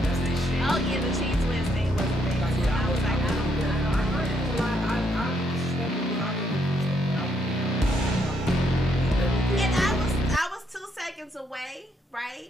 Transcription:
<<
  \new Staff \with { instrumentName = "Distorted electric guitar" } { \clef bass \time 4/4 \key b \phrygian \tempo 4 = 92 <f, c f>4 <b,, fis, b,>4 <e, b, e>8 <b,, fis,>8 <b,, fis, b,>4 | <b,, fis, b,>4 <d, a, d>4 <b,, fis, b,>4 <a, e a>4 | <f, c f>4 <b,, fis, b,>8 <a, e a>8 <fis, cis fis>4 <b,, fis, b,>4 | <b,, fis, b,>8 <b,, fis,>8 <f, c f>4 <b, fis b>4 <b,, fis, b,>4 | }
  \new Staff \with { instrumentName = "Distorted electric guitar" } { \clef bass \time 4/4 \key b \phrygian <f, c f>4 <b,, fis, b,>4 <e, b, e>8 <b,, fis,>8 <b,, fis, b,>4 | <b,, fis, b,>4 <d, a, d>4 <b,, fis, b,>4 <a, e a>4 | <f, c f>4 <b,, fis, b,>8 <a, e a>8 <fis, cis fis>4 <b,, fis, b,>4 | <b,, fis, b,>8 <b,, fis,>8 <f, c f>4 <b, fis b>4 <b,, fis, b,>4 | }
  \new Staff \with { instrumentName = "Picked electric bass" } { \clef bass \time 4/4 \key b \phrygian f,,4 b,,,4 e,,8 b,,,8 b,,,4 | b,,,4 d,,4 b,,,4 a,,4 | r1 | b,,,8 b,,,8 f,,4 b,,4 b,,,4 | }
  \new DrumStaff \with { instrumentName = "Drums" } \drummode { \time 4/4 <bd cymr>8 cymr8 <cymr sn>8 cymr8 <bd cymr>8 cymr16 sn16 <cymr sn>8 cymr8 | <bd cymr>8 cymr8 <cymr sn>8 cymr8 <bd cymr>8 cymr16 sn16 <cymr sn>8 cymr8 | r4 r4 r4 r4 | <cymc bd>4 <cymc sn>4 <cymc bd>4 <cymc sn>4 | }
>>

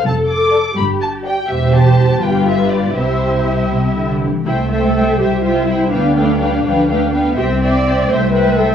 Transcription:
<<
  \new Staff \with { instrumentName = "Violin section" } { \time 6/8 \key c \major \tempo 4. = 83 a''8 d'''4 b''8 a''8 g''8 | e''8 a''4 g''8 e''8 d''8 | c''4. r4. | g''8 g''8 g''8 g''8 g''8 g''8 |
g''8 g''8 g''8 g''8 g''8 g''8 | g''8 g''8 g''8 g''8 g''8 g''8 | }
  \new Staff \with { instrumentName = "Violin section" } { \time 6/8 \key c \major r4 <a' d''>8 r4 <g' d''>8 | <g' c''>4. <f' b'>4. | <e' g'>2~ <e' g'>8 r8 | <c'' e''>8 <c'' e''>8 <c'' e''>8 <c'' e''>8 <c'' e''>8 <c'' e''>8 |
<b' f''>8 <b' f''>8 <b' f''>8 <b' f''>8 <b' f''>8 <b' f''>8 | <c'' e''>8 <c'' e''>8 <c'' e''>8 <c'' e''>8 <c'' e''>8 <c'' e''>8 | }
  \new Staff \with { instrumentName = "Viola section" } { \time 6/8 \key c \major a'4. g'4. | g'2. | e''2~ e''16 r8. | e'8 a'4 g'8 f'8 e'8 |
d'2~ d'8 r8 | g'8 d''4 c''8 b'8 a'8 | }
  \new Staff \with { instrumentName = "Cello section" } { \clef bass \time 6/8 \key c \major f,4. g,4. | e,4. g,4. | c4. c8 d8 e8 | a4. g4. |
b8 a8 g8 f8 a8 b8 | c'4. a4. | }
  \new Staff \with { instrumentName = "Double bass section" } { \clef bass \time 6/8 \key c \major f,,4. g,,4. | e,,4. g,,4. | c,2~ c,8 r8 | c,4. c,4. |
d,4. d,4. | c,4. c,4. | }
>>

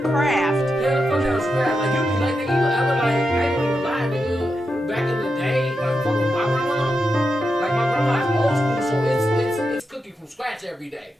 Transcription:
<<
  \new Staff \with { instrumentName = "Clarinet" } { \time 9/8 \key d \phrygian \tempo 4. = 74 bes'8 d''4 f''8 ees''4 g''4 r8 | g''4 f''4 d''4~ d''32 r8. r32 c''8 | a'8 c''4 d''8 c''4 r4 ees''8 | d''8 f''8.~ f''32 a''32 g''8 f''4 r4 c''8 | }
  \new Staff \with { instrumentName = "Viola" } { \time 9/8 \key d \phrygian g'2~ g'8 c''2 | bes'2. a'4 r8 | c''1~ c''8~ | c''2~ c''8 a'2 | }
  \new Staff \with { instrumentName = "Felt piano" } { \time 9/8 \key d \phrygian ees'8 d'8 c'8 c'8 d'8 f'8 ees'8 ees'8 d'8 | f'8 f'8 d'8 f'8 d'8 d'8 c'8 f'8 d'8 | f'8 d'8 c'8 c'8 d'8 f'8 f'8 f'8 d'8 | f'8 f'8 d'8 f'8 d'8 d'8 c'8 f'8 d'8 | }
  \new Staff \with { instrumentName = "Bass clarinet" } { \clef bass \time 9/8 \key d \phrygian c8 r16 c8. c8 g,16 g,16 r16 c16 r16 c8 g,8 r16 | c8 c8 c8 f,8 c8 r16 c8 f,8 r8. | c8 r16 c8. c8 a,16 a,16 r16 c16 r16 c8 a,8 r16 | r8 c8 c8 a,8 c8 r16 c8 a,8 r8. | }
>>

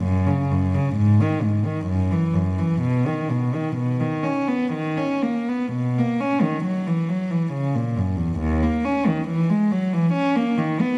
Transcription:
\new Staff \with { instrumentName = "Cello" } { \clef bass \time 3/4 \key b \major \tempo 4 = 65 fis,16 cis16 fis,16 cis16 gis,16 dis16 gis,16 dis16 fis,16 e16 fis,16 e16 | b,16 dis16 b,16 dis16 b,16 dis16 cis'16 b16 dis16 cis'16 ais16 b16 | b,16 ais16 cis'16 dis16 fis16 e16 fis16 e16 cis16 ais,16 fis,16 e,16 | dis,16 ais16 cis'16 dis16 e16 gis16 fis16 e16 cis'16 ais16 dis16 b16 | }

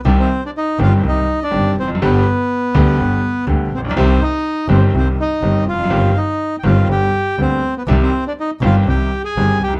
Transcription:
<<
  \new Staff \with { instrumentName = "Bandoneon" } { \time 4/4 \key c \minor \tempo 4 = 122 << { d''16 c''8 d''16 ees''8 f''8 ees''8. d''8. c''8 | b'2. r8 c''16 d''16 | c''8 ees''4 c''8 c''8 ees''4 f''8~ | f''8 ees''8.~ ees''32 g''32 f''8 g''4 c''8. b'16 |
d''16 c''8 d''16 ees''8 f''8 g''8. aes''8. g''8 | } \\ { d'16 c'8 d'16 ees'8 f'8 ees'8. d'8. c'8 | b2. r8 c'16 d'16 | c'8 ees'4 c'8 c'8 ees'4 f'8~ | f'8 ees'4 f'8 g'4 c'8. b16 |
d'16 c'8 d'16 ees'8 f'8 g'8. aes'8. g'8 | } >> }
  \new Staff \with { instrumentName = "Grand piano" } { \clef bass \time 4/4 \key c \minor <c, c ees g c' g'>8 r4 <g,, g, ees g c' g'>8 <c, c ees g c' g'>8 r8 <g,, g, ees g c' g'>8 r32 e,32 f,32 fis,32 | <g,, g, d g b g'>8 r4 <d, d g b g'>8 <g,, g, d g b g'>8 r8 <d, d g b g'>8 r32 a,,32 bes,,32 b,,32 | <c, c ees g c' g'>8 r4 <g,, g, ees g c' g'>8 <c, c ees g c' g'>8 r8 <g,, g, ees g c' g'>8 r32 e,32 f,32 fis,32 | <g,, g, ees g c' g'>8 r4 <g,, g, ees g c' g'>8 <g,, g, d g b g'>8 r8 <d, d g b g'>8 r8 |
<c, c ees g c' g'>8 r4 <g,, g, ees g c' g'>8 <c, c ees g c' g'>8 r8 <g,, g, ees g c' g'>8 r32 b,,32 c,32 r32 | }
  \new Staff \with { instrumentName = "Double bass" } { \clef bass \time 4/4 \key c \minor c,8 r4 g,,8 c,8 r8 g,,8 f,,8 | g,,8 r4 d,8 g,,8 r8 d,8 bes,,8 | c,8 r4 g,,8 c,8 r8 g,,8 f,,8 | g,,8 r4 g,,8 g,,8 r8 d,8 r8 |
c,8 r4 g,,8 c,8 r8 g,,8 c,8 | }
>>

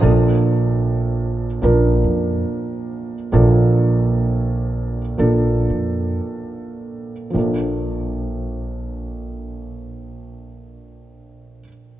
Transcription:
<<
  \new Staff \with { instrumentName = "Felt piano" } { \time 4/4 \key bes \major \tempo 4 = 61 <f bes d' a'>2 <f bes d' bes'>2 | <f bes d' a'>2 <f bes d' a'>2 | <f bes d' a'>1 | }
  \new Staff \with { instrumentName = "Felt piano" } { \clef bass \time 4/4 \key bes \major <bes,, bes,>1 | <bes,, bes,>1 | bes,,1 | }
  \new Staff \with { instrumentName = "Upright bass" } { \clef bass \time 4/4 \key bes \major bes,,2 bes,,8 f,8 r4 | bes,,2 bes,,8 f,8 r4 | bes,,1 | }
>>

